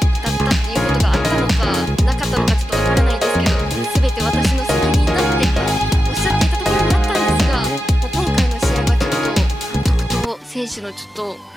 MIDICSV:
0, 0, Header, 1, 5, 480
1, 0, Start_track
1, 0, Tempo, 491803
1, 18, Time_signature, 4, 2, 24, 8
1, 10014, End_track
2, 0, Start_track
2, 0, Title_t, "Violin section"
2, 0, Program_c, 0, 48
2, 0, Note_on_c, 0, 68, 79
2, 0, Note_on_c, 0, 80, 84
2, 1924, Note_off_c, 0, 68, 0
2, 1925, Note_off_c, 0, 80, 0
2, 1936, Note_on_c, 0, 68, 82
2, 1937, Note_on_c, 0, 80, 80
2, 9605, Note_off_c, 0, 68, 0
2, 9606, Note_off_c, 0, 80, 0
2, 9617, Note_on_c, 0, 68, 82
2, 9617, Note_on_c, 0, 80, 82
2, 10014, Note_off_c, 0, 68, 0
2, 10014, Note_off_c, 0, 80, 0
2, 10014, End_track
3, 0, Start_track
3, 0, Title_t, "Grand piano"
3, 0, Program_c, 1, 0
3, 737, Note_on_c, 1, 70, 77
3, 737, Note_on_c, 1, 73, 96
3, 738, Note_on_c, 1, 49, 87
3, 738, Note_on_c, 1, 63, 78
3, 738, Note_on_c, 1, 65, 81
3, 738, Note_on_c, 1, 68, 78
3, 883, Note_off_c, 1, 49, 0
3, 883, Note_off_c, 1, 63, 0
3, 883, Note_off_c, 1, 65, 0
3, 883, Note_off_c, 1, 68, 0
3, 883, Note_off_c, 1, 70, 0
3, 883, Note_off_c, 1, 73, 0
3, 1108, Note_on_c, 1, 49, 80
3, 1108, Note_on_c, 1, 63, 72
3, 1108, Note_on_c, 1, 65, 70
3, 1108, Note_on_c, 1, 68, 69
3, 1108, Note_on_c, 1, 70, 70
3, 1108, Note_on_c, 1, 73, 85
3, 1201, Note_off_c, 1, 49, 0
3, 1201, Note_off_c, 1, 63, 0
3, 1201, Note_off_c, 1, 65, 0
3, 1201, Note_off_c, 1, 68, 0
3, 1201, Note_off_c, 1, 70, 0
3, 1201, Note_off_c, 1, 73, 0
3, 1217, Note_on_c, 1, 49, 85
3, 1217, Note_on_c, 1, 75, 98
3, 1218, Note_on_c, 1, 63, 78
3, 1218, Note_on_c, 1, 65, 77
3, 1218, Note_on_c, 1, 68, 77
3, 1218, Note_on_c, 1, 70, 80
3, 1363, Note_off_c, 1, 49, 0
3, 1363, Note_off_c, 1, 63, 0
3, 1363, Note_off_c, 1, 65, 0
3, 1363, Note_off_c, 1, 68, 0
3, 1363, Note_off_c, 1, 70, 0
3, 1363, Note_off_c, 1, 75, 0
3, 1587, Note_on_c, 1, 65, 71
3, 1587, Note_on_c, 1, 70, 70
3, 1588, Note_on_c, 1, 49, 77
3, 1588, Note_on_c, 1, 63, 69
3, 1588, Note_on_c, 1, 68, 70
3, 1588, Note_on_c, 1, 73, 86
3, 1715, Note_off_c, 1, 65, 0
3, 1715, Note_off_c, 1, 70, 0
3, 1716, Note_off_c, 1, 49, 0
3, 1716, Note_off_c, 1, 63, 0
3, 1716, Note_off_c, 1, 68, 0
3, 1716, Note_off_c, 1, 73, 0
3, 2658, Note_on_c, 1, 58, 80
3, 2658, Note_on_c, 1, 68, 75
3, 2658, Note_on_c, 1, 70, 71
3, 2658, Note_on_c, 1, 72, 72
3, 2658, Note_on_c, 1, 73, 74
3, 2658, Note_on_c, 1, 75, 85
3, 2871, Note_off_c, 1, 75, 0
3, 2872, Note_off_c, 1, 58, 0
3, 2872, Note_off_c, 1, 68, 0
3, 2872, Note_off_c, 1, 70, 0
3, 2872, Note_off_c, 1, 72, 0
3, 2872, Note_off_c, 1, 73, 0
3, 2898, Note_on_c, 1, 68, 79
3, 2898, Note_on_c, 1, 72, 76
3, 2899, Note_on_c, 1, 58, 84
3, 2899, Note_on_c, 1, 70, 77
3, 2899, Note_on_c, 1, 73, 76
3, 2899, Note_on_c, 1, 77, 92
3, 3044, Note_off_c, 1, 58, 0
3, 3044, Note_off_c, 1, 68, 0
3, 3044, Note_off_c, 1, 70, 0
3, 3044, Note_off_c, 1, 72, 0
3, 3044, Note_off_c, 1, 73, 0
3, 3044, Note_off_c, 1, 77, 0
3, 3137, Note_on_c, 1, 70, 75
3, 3137, Note_on_c, 1, 73, 74
3, 3137, Note_on_c, 1, 75, 90
3, 3138, Note_on_c, 1, 58, 82
3, 3138, Note_on_c, 1, 68, 77
3, 3138, Note_on_c, 1, 72, 73
3, 3283, Note_off_c, 1, 58, 0
3, 3283, Note_off_c, 1, 68, 0
3, 3283, Note_off_c, 1, 70, 0
3, 3283, Note_off_c, 1, 72, 0
3, 3283, Note_off_c, 1, 73, 0
3, 3283, Note_off_c, 1, 75, 0
3, 3378, Note_on_c, 1, 68, 77
3, 3378, Note_on_c, 1, 75, 93
3, 3379, Note_on_c, 1, 58, 81
3, 3379, Note_on_c, 1, 70, 76
3, 3379, Note_on_c, 1, 72, 75
3, 3379, Note_on_c, 1, 73, 76
3, 3524, Note_off_c, 1, 58, 0
3, 3524, Note_off_c, 1, 68, 0
3, 3524, Note_off_c, 1, 70, 0
3, 3524, Note_off_c, 1, 72, 0
3, 3524, Note_off_c, 1, 73, 0
3, 3524, Note_off_c, 1, 75, 0
3, 4577, Note_on_c, 1, 73, 82
3, 4577, Note_on_c, 1, 75, 99
3, 4578, Note_on_c, 1, 51, 85
3, 4578, Note_on_c, 1, 65, 80
3, 4578, Note_on_c, 1, 66, 78
3, 4578, Note_on_c, 1, 70, 80
3, 4723, Note_off_c, 1, 65, 0
3, 4723, Note_off_c, 1, 66, 0
3, 4723, Note_off_c, 1, 70, 0
3, 4723, Note_off_c, 1, 73, 0
3, 4723, Note_off_c, 1, 75, 0
3, 4724, Note_off_c, 1, 51, 0
3, 4948, Note_on_c, 1, 51, 78
3, 4948, Note_on_c, 1, 65, 72
3, 4948, Note_on_c, 1, 70, 74
3, 4948, Note_on_c, 1, 75, 89
3, 4949, Note_on_c, 1, 66, 74
3, 4949, Note_on_c, 1, 73, 74
3, 5041, Note_off_c, 1, 51, 0
3, 5041, Note_off_c, 1, 65, 0
3, 5041, Note_off_c, 1, 66, 0
3, 5041, Note_off_c, 1, 70, 0
3, 5041, Note_off_c, 1, 75, 0
3, 5042, Note_off_c, 1, 73, 0
3, 5058, Note_on_c, 1, 51, 89
3, 5058, Note_on_c, 1, 65, 82
3, 5058, Note_on_c, 1, 66, 78
3, 5058, Note_on_c, 1, 70, 82
3, 5058, Note_on_c, 1, 73, 79
3, 5058, Note_on_c, 1, 77, 96
3, 5204, Note_off_c, 1, 51, 0
3, 5204, Note_off_c, 1, 65, 0
3, 5204, Note_off_c, 1, 66, 0
3, 5204, Note_off_c, 1, 70, 0
3, 5204, Note_off_c, 1, 73, 0
3, 5204, Note_off_c, 1, 77, 0
3, 5427, Note_on_c, 1, 65, 77
3, 5427, Note_on_c, 1, 66, 69
3, 5427, Note_on_c, 1, 70, 70
3, 5427, Note_on_c, 1, 73, 73
3, 5428, Note_on_c, 1, 75, 86
3, 5524, Note_off_c, 1, 65, 0
3, 5524, Note_off_c, 1, 66, 0
3, 5524, Note_off_c, 1, 70, 0
3, 5524, Note_off_c, 1, 73, 0
3, 5524, Note_off_c, 1, 75, 0
3, 6497, Note_on_c, 1, 56, 81
3, 6497, Note_on_c, 1, 66, 72
3, 6497, Note_on_c, 1, 68, 71
3, 6497, Note_on_c, 1, 72, 74
3, 6497, Note_on_c, 1, 75, 92
3, 6498, Note_on_c, 1, 63, 72
3, 6711, Note_off_c, 1, 56, 0
3, 6711, Note_off_c, 1, 66, 0
3, 6711, Note_off_c, 1, 68, 0
3, 6711, Note_off_c, 1, 72, 0
3, 6711, Note_off_c, 1, 75, 0
3, 6712, Note_off_c, 1, 63, 0
3, 6738, Note_on_c, 1, 56, 81
3, 6738, Note_on_c, 1, 63, 78
3, 6738, Note_on_c, 1, 66, 79
3, 6738, Note_on_c, 1, 68, 74
3, 6738, Note_on_c, 1, 72, 74
3, 6739, Note_on_c, 1, 77, 92
3, 6884, Note_off_c, 1, 56, 0
3, 6884, Note_off_c, 1, 63, 0
3, 6884, Note_off_c, 1, 66, 0
3, 6884, Note_off_c, 1, 68, 0
3, 6884, Note_off_c, 1, 72, 0
3, 6884, Note_off_c, 1, 77, 0
3, 6977, Note_on_c, 1, 56, 85
3, 6977, Note_on_c, 1, 63, 77
3, 6977, Note_on_c, 1, 66, 75
3, 6977, Note_on_c, 1, 68, 77
3, 6977, Note_on_c, 1, 72, 78
3, 6977, Note_on_c, 1, 75, 89
3, 7123, Note_off_c, 1, 56, 0
3, 7123, Note_off_c, 1, 63, 0
3, 7123, Note_off_c, 1, 66, 0
3, 7123, Note_off_c, 1, 68, 0
3, 7123, Note_off_c, 1, 72, 0
3, 7123, Note_off_c, 1, 75, 0
3, 7217, Note_on_c, 1, 49, 84
3, 7217, Note_on_c, 1, 66, 77
3, 7217, Note_on_c, 1, 72, 77
3, 7218, Note_on_c, 1, 63, 78
3, 7218, Note_on_c, 1, 68, 74
3, 7218, Note_on_c, 1, 75, 93
3, 7363, Note_off_c, 1, 49, 0
3, 7363, Note_off_c, 1, 66, 0
3, 7363, Note_off_c, 1, 72, 0
3, 7363, Note_off_c, 1, 75, 0
3, 7364, Note_off_c, 1, 63, 0
3, 7364, Note_off_c, 1, 68, 0
3, 8418, Note_on_c, 1, 49, 87
3, 8418, Note_on_c, 1, 63, 81
3, 8418, Note_on_c, 1, 65, 79
3, 8418, Note_on_c, 1, 73, 100
3, 8419, Note_on_c, 1, 68, 79
3, 8419, Note_on_c, 1, 70, 79
3, 8563, Note_off_c, 1, 65, 0
3, 8564, Note_off_c, 1, 49, 0
3, 8564, Note_off_c, 1, 63, 0
3, 8564, Note_off_c, 1, 68, 0
3, 8564, Note_off_c, 1, 70, 0
3, 8564, Note_off_c, 1, 73, 0
3, 8789, Note_on_c, 1, 49, 82
3, 8789, Note_on_c, 1, 63, 70
3, 8789, Note_on_c, 1, 65, 69
3, 8789, Note_on_c, 1, 70, 72
3, 8789, Note_on_c, 1, 73, 88
3, 8790, Note_on_c, 1, 68, 74
3, 8876, Note_off_c, 1, 49, 0
3, 8876, Note_off_c, 1, 63, 0
3, 8876, Note_off_c, 1, 70, 0
3, 8876, Note_off_c, 1, 73, 0
3, 8877, Note_off_c, 1, 65, 0
3, 8877, Note_off_c, 1, 68, 0
3, 8899, Note_on_c, 1, 49, 83
3, 8899, Note_on_c, 1, 63, 75
3, 8899, Note_on_c, 1, 65, 75
3, 8899, Note_on_c, 1, 68, 73
3, 8899, Note_on_c, 1, 70, 74
3, 8899, Note_on_c, 1, 73, 89
3, 9044, Note_off_c, 1, 49, 0
3, 9044, Note_off_c, 1, 63, 0
3, 9044, Note_off_c, 1, 65, 0
3, 9044, Note_off_c, 1, 68, 0
3, 9044, Note_off_c, 1, 70, 0
3, 9044, Note_off_c, 1, 73, 0
3, 10014, End_track
4, 0, Start_track
4, 0, Title_t, "Fingered electric bass"
4, 0, Program_c, 2, 33
4, 256, Note_on_c, 2, 37, 90
4, 364, Note_off_c, 2, 37, 0
4, 386, Note_on_c, 2, 37, 100
4, 477, Note_off_c, 2, 37, 0
4, 738, Note_on_c, 2, 34, 85
4, 845, Note_off_c, 2, 34, 0
4, 867, Note_on_c, 2, 37, 85
4, 1217, Note_off_c, 2, 37, 0
4, 1217, Note_on_c, 2, 34, 93
4, 1587, Note_on_c, 2, 41, 95
4, 1602, Note_off_c, 2, 34, 0
4, 1781, Note_off_c, 2, 41, 0
4, 1828, Note_on_c, 2, 37, 82
4, 1918, Note_off_c, 2, 37, 0
4, 1938, Note_on_c, 2, 34, 87
4, 2138, Note_off_c, 2, 34, 0
4, 2177, Note_on_c, 2, 34, 84
4, 2284, Note_off_c, 2, 34, 0
4, 2307, Note_on_c, 2, 34, 96
4, 2397, Note_off_c, 2, 34, 0
4, 2658, Note_on_c, 2, 32, 85
4, 2765, Note_off_c, 2, 32, 0
4, 2788, Note_on_c, 2, 34, 90
4, 2878, Note_off_c, 2, 34, 0
4, 3268, Note_on_c, 2, 41, 81
4, 3461, Note_off_c, 2, 41, 0
4, 3508, Note_on_c, 2, 37, 85
4, 3618, Note_on_c, 2, 46, 75
4, 3633, Note_off_c, 2, 37, 0
4, 3725, Note_off_c, 2, 46, 0
4, 4097, Note_on_c, 2, 39, 86
4, 4204, Note_off_c, 2, 39, 0
4, 4228, Note_on_c, 2, 39, 100
4, 4318, Note_off_c, 2, 39, 0
4, 4578, Note_on_c, 2, 37, 81
4, 4685, Note_off_c, 2, 37, 0
4, 4709, Note_on_c, 2, 39, 87
4, 5059, Note_off_c, 2, 39, 0
4, 5059, Note_on_c, 2, 37, 96
4, 5429, Note_on_c, 2, 32, 93
4, 5443, Note_off_c, 2, 37, 0
4, 5621, Note_off_c, 2, 32, 0
4, 5667, Note_on_c, 2, 32, 83
4, 5758, Note_off_c, 2, 32, 0
4, 5778, Note_on_c, 2, 32, 91
4, 5978, Note_off_c, 2, 32, 0
4, 6018, Note_on_c, 2, 32, 92
4, 6125, Note_off_c, 2, 32, 0
4, 6148, Note_on_c, 2, 32, 101
4, 6238, Note_off_c, 2, 32, 0
4, 6497, Note_on_c, 2, 30, 82
4, 6604, Note_off_c, 2, 30, 0
4, 6628, Note_on_c, 2, 32, 87
4, 6718, Note_off_c, 2, 32, 0
4, 7108, Note_on_c, 2, 39, 85
4, 7301, Note_off_c, 2, 39, 0
4, 7349, Note_on_c, 2, 36, 90
4, 7459, Note_on_c, 2, 49, 75
4, 7473, Note_off_c, 2, 36, 0
4, 7565, Note_off_c, 2, 49, 0
4, 7939, Note_on_c, 2, 37, 86
4, 8045, Note_off_c, 2, 37, 0
4, 8069, Note_on_c, 2, 37, 98
4, 8158, Note_off_c, 2, 37, 0
4, 8417, Note_on_c, 2, 34, 79
4, 8524, Note_off_c, 2, 34, 0
4, 8548, Note_on_c, 2, 37, 86
4, 8638, Note_off_c, 2, 37, 0
4, 9509, Note_on_c, 2, 37, 77
4, 9598, Note_off_c, 2, 37, 0
4, 9618, Note_on_c, 2, 34, 87
4, 9818, Note_off_c, 2, 34, 0
4, 9857, Note_on_c, 2, 34, 85
4, 9964, Note_off_c, 2, 34, 0
4, 10014, End_track
5, 0, Start_track
5, 0, Title_t, "Drums"
5, 16, Note_on_c, 9, 42, 85
5, 17, Note_on_c, 9, 36, 113
5, 114, Note_off_c, 9, 36, 0
5, 114, Note_off_c, 9, 42, 0
5, 147, Note_on_c, 9, 42, 35
5, 245, Note_off_c, 9, 42, 0
5, 256, Note_on_c, 9, 46, 104
5, 354, Note_off_c, 9, 46, 0
5, 387, Note_on_c, 9, 42, 35
5, 485, Note_off_c, 9, 42, 0
5, 497, Note_on_c, 9, 36, 112
5, 497, Note_on_c, 9, 42, 86
5, 499, Note_on_c, 9, 38, 112
5, 594, Note_off_c, 9, 42, 0
5, 595, Note_off_c, 9, 36, 0
5, 596, Note_off_c, 9, 38, 0
5, 627, Note_on_c, 9, 42, 37
5, 724, Note_off_c, 9, 42, 0
5, 737, Note_on_c, 9, 46, 108
5, 834, Note_off_c, 9, 46, 0
5, 868, Note_on_c, 9, 42, 37
5, 965, Note_off_c, 9, 42, 0
5, 977, Note_on_c, 9, 36, 121
5, 978, Note_on_c, 9, 42, 83
5, 1075, Note_off_c, 9, 36, 0
5, 1075, Note_off_c, 9, 42, 0
5, 1108, Note_on_c, 9, 42, 36
5, 1110, Note_on_c, 9, 38, 35
5, 1206, Note_off_c, 9, 42, 0
5, 1208, Note_off_c, 9, 38, 0
5, 1217, Note_on_c, 9, 46, 106
5, 1315, Note_off_c, 9, 46, 0
5, 1348, Note_on_c, 9, 42, 37
5, 1446, Note_off_c, 9, 42, 0
5, 1457, Note_on_c, 9, 36, 118
5, 1457, Note_on_c, 9, 42, 80
5, 1459, Note_on_c, 9, 38, 109
5, 1555, Note_off_c, 9, 36, 0
5, 1555, Note_off_c, 9, 42, 0
5, 1557, Note_off_c, 9, 38, 0
5, 1589, Note_on_c, 9, 42, 36
5, 1686, Note_off_c, 9, 42, 0
5, 1698, Note_on_c, 9, 46, 105
5, 1795, Note_off_c, 9, 46, 0
5, 1828, Note_on_c, 9, 42, 35
5, 1926, Note_off_c, 9, 42, 0
5, 1937, Note_on_c, 9, 42, 87
5, 1938, Note_on_c, 9, 36, 111
5, 2035, Note_off_c, 9, 36, 0
5, 2035, Note_off_c, 9, 42, 0
5, 2067, Note_on_c, 9, 42, 35
5, 2165, Note_off_c, 9, 42, 0
5, 2177, Note_on_c, 9, 46, 101
5, 2275, Note_off_c, 9, 46, 0
5, 2308, Note_on_c, 9, 42, 37
5, 2406, Note_off_c, 9, 42, 0
5, 2417, Note_on_c, 9, 36, 110
5, 2417, Note_on_c, 9, 42, 84
5, 2419, Note_on_c, 9, 38, 106
5, 2515, Note_off_c, 9, 36, 0
5, 2515, Note_off_c, 9, 42, 0
5, 2517, Note_off_c, 9, 38, 0
5, 2547, Note_on_c, 9, 42, 38
5, 2645, Note_off_c, 9, 42, 0
5, 2657, Note_on_c, 9, 46, 100
5, 2755, Note_off_c, 9, 46, 0
5, 2788, Note_on_c, 9, 42, 37
5, 2886, Note_off_c, 9, 42, 0
5, 2898, Note_on_c, 9, 36, 113
5, 2898, Note_on_c, 9, 42, 89
5, 2995, Note_off_c, 9, 36, 0
5, 2995, Note_off_c, 9, 42, 0
5, 3029, Note_on_c, 9, 42, 37
5, 3126, Note_off_c, 9, 42, 0
5, 3137, Note_on_c, 9, 46, 103
5, 3235, Note_off_c, 9, 46, 0
5, 3268, Note_on_c, 9, 42, 37
5, 3366, Note_off_c, 9, 42, 0
5, 3378, Note_on_c, 9, 36, 113
5, 3378, Note_on_c, 9, 42, 84
5, 3379, Note_on_c, 9, 38, 105
5, 3475, Note_off_c, 9, 36, 0
5, 3475, Note_off_c, 9, 42, 0
5, 3477, Note_off_c, 9, 38, 0
5, 3508, Note_on_c, 9, 42, 38
5, 3606, Note_off_c, 9, 42, 0
5, 3617, Note_on_c, 9, 46, 99
5, 3715, Note_off_c, 9, 46, 0
5, 3749, Note_on_c, 9, 42, 37
5, 3846, Note_off_c, 9, 42, 0
5, 3858, Note_on_c, 9, 36, 104
5, 3858, Note_on_c, 9, 42, 89
5, 3955, Note_off_c, 9, 36, 0
5, 3956, Note_off_c, 9, 42, 0
5, 3989, Note_on_c, 9, 42, 37
5, 4086, Note_off_c, 9, 42, 0
5, 4098, Note_on_c, 9, 46, 98
5, 4196, Note_off_c, 9, 46, 0
5, 4230, Note_on_c, 9, 42, 37
5, 4328, Note_off_c, 9, 42, 0
5, 4338, Note_on_c, 9, 36, 108
5, 4338, Note_on_c, 9, 42, 86
5, 4340, Note_on_c, 9, 38, 111
5, 4435, Note_off_c, 9, 36, 0
5, 4436, Note_off_c, 9, 42, 0
5, 4438, Note_off_c, 9, 38, 0
5, 4470, Note_on_c, 9, 42, 37
5, 4567, Note_off_c, 9, 42, 0
5, 4579, Note_on_c, 9, 46, 99
5, 4677, Note_off_c, 9, 46, 0
5, 4710, Note_on_c, 9, 42, 39
5, 4808, Note_off_c, 9, 42, 0
5, 4818, Note_on_c, 9, 36, 113
5, 4819, Note_on_c, 9, 42, 91
5, 4915, Note_off_c, 9, 36, 0
5, 4916, Note_off_c, 9, 42, 0
5, 4950, Note_on_c, 9, 42, 38
5, 4952, Note_on_c, 9, 38, 33
5, 5048, Note_off_c, 9, 42, 0
5, 5050, Note_off_c, 9, 38, 0
5, 5060, Note_on_c, 9, 46, 99
5, 5157, Note_off_c, 9, 46, 0
5, 5190, Note_on_c, 9, 42, 38
5, 5288, Note_off_c, 9, 42, 0
5, 5298, Note_on_c, 9, 36, 109
5, 5299, Note_on_c, 9, 42, 83
5, 5301, Note_on_c, 9, 38, 104
5, 5395, Note_off_c, 9, 36, 0
5, 5397, Note_off_c, 9, 42, 0
5, 5399, Note_off_c, 9, 38, 0
5, 5431, Note_on_c, 9, 42, 39
5, 5528, Note_off_c, 9, 42, 0
5, 5540, Note_on_c, 9, 46, 102
5, 5638, Note_off_c, 9, 46, 0
5, 5671, Note_on_c, 9, 42, 38
5, 5768, Note_off_c, 9, 42, 0
5, 5778, Note_on_c, 9, 36, 107
5, 5779, Note_on_c, 9, 42, 92
5, 5875, Note_off_c, 9, 36, 0
5, 5877, Note_off_c, 9, 42, 0
5, 5909, Note_on_c, 9, 42, 38
5, 6007, Note_off_c, 9, 42, 0
5, 6018, Note_on_c, 9, 46, 95
5, 6115, Note_off_c, 9, 46, 0
5, 6148, Note_on_c, 9, 42, 38
5, 6246, Note_off_c, 9, 42, 0
5, 6258, Note_on_c, 9, 36, 108
5, 6258, Note_on_c, 9, 42, 91
5, 6260, Note_on_c, 9, 38, 112
5, 6355, Note_off_c, 9, 42, 0
5, 6356, Note_off_c, 9, 36, 0
5, 6357, Note_off_c, 9, 38, 0
5, 6389, Note_on_c, 9, 42, 41
5, 6486, Note_off_c, 9, 42, 0
5, 6498, Note_on_c, 9, 46, 100
5, 6596, Note_off_c, 9, 46, 0
5, 6629, Note_on_c, 9, 42, 40
5, 6726, Note_off_c, 9, 42, 0
5, 6738, Note_on_c, 9, 36, 112
5, 6738, Note_on_c, 9, 42, 94
5, 6835, Note_off_c, 9, 36, 0
5, 6836, Note_off_c, 9, 42, 0
5, 6869, Note_on_c, 9, 42, 41
5, 6967, Note_off_c, 9, 42, 0
5, 6977, Note_on_c, 9, 46, 99
5, 7075, Note_off_c, 9, 46, 0
5, 7109, Note_on_c, 9, 42, 42
5, 7206, Note_off_c, 9, 42, 0
5, 7218, Note_on_c, 9, 36, 114
5, 7218, Note_on_c, 9, 42, 92
5, 7219, Note_on_c, 9, 38, 111
5, 7315, Note_off_c, 9, 36, 0
5, 7315, Note_off_c, 9, 42, 0
5, 7317, Note_off_c, 9, 38, 0
5, 7348, Note_on_c, 9, 42, 39
5, 7446, Note_off_c, 9, 42, 0
5, 7458, Note_on_c, 9, 46, 97
5, 7555, Note_off_c, 9, 46, 0
5, 7588, Note_on_c, 9, 42, 38
5, 7686, Note_off_c, 9, 42, 0
5, 7697, Note_on_c, 9, 36, 108
5, 7697, Note_on_c, 9, 42, 97
5, 7795, Note_off_c, 9, 36, 0
5, 7795, Note_off_c, 9, 42, 0
5, 7827, Note_on_c, 9, 42, 38
5, 7925, Note_off_c, 9, 42, 0
5, 7938, Note_on_c, 9, 46, 94
5, 8036, Note_off_c, 9, 46, 0
5, 8068, Note_on_c, 9, 42, 38
5, 8166, Note_off_c, 9, 42, 0
5, 8178, Note_on_c, 9, 36, 109
5, 8178, Note_on_c, 9, 42, 92
5, 8180, Note_on_c, 9, 38, 115
5, 8275, Note_off_c, 9, 36, 0
5, 8275, Note_off_c, 9, 42, 0
5, 8277, Note_off_c, 9, 38, 0
5, 8308, Note_on_c, 9, 42, 41
5, 8406, Note_off_c, 9, 42, 0
5, 8418, Note_on_c, 9, 36, 57
5, 8418, Note_on_c, 9, 46, 97
5, 8515, Note_off_c, 9, 36, 0
5, 8515, Note_off_c, 9, 46, 0
5, 8549, Note_on_c, 9, 42, 40
5, 8646, Note_off_c, 9, 42, 0
5, 8658, Note_on_c, 9, 36, 108
5, 8658, Note_on_c, 9, 42, 94
5, 8755, Note_off_c, 9, 36, 0
5, 8756, Note_off_c, 9, 42, 0
5, 8789, Note_on_c, 9, 42, 40
5, 8791, Note_on_c, 9, 38, 35
5, 8886, Note_off_c, 9, 42, 0
5, 8888, Note_off_c, 9, 38, 0
5, 8898, Note_on_c, 9, 46, 98
5, 8996, Note_off_c, 9, 46, 0
5, 9029, Note_on_c, 9, 42, 42
5, 9127, Note_off_c, 9, 42, 0
5, 9138, Note_on_c, 9, 36, 113
5, 9138, Note_on_c, 9, 42, 92
5, 9140, Note_on_c, 9, 38, 114
5, 9236, Note_off_c, 9, 36, 0
5, 9236, Note_off_c, 9, 42, 0
5, 9238, Note_off_c, 9, 38, 0
5, 9269, Note_on_c, 9, 42, 42
5, 9366, Note_off_c, 9, 42, 0
5, 9378, Note_on_c, 9, 46, 98
5, 9476, Note_off_c, 9, 46, 0
5, 9510, Note_on_c, 9, 42, 39
5, 9607, Note_off_c, 9, 42, 0
5, 9618, Note_on_c, 9, 36, 108
5, 9619, Note_on_c, 9, 42, 95
5, 9716, Note_off_c, 9, 36, 0
5, 9716, Note_off_c, 9, 42, 0
5, 9749, Note_on_c, 9, 42, 38
5, 9847, Note_off_c, 9, 42, 0
5, 9859, Note_on_c, 9, 46, 101
5, 9957, Note_off_c, 9, 46, 0
5, 10014, End_track
0, 0, End_of_file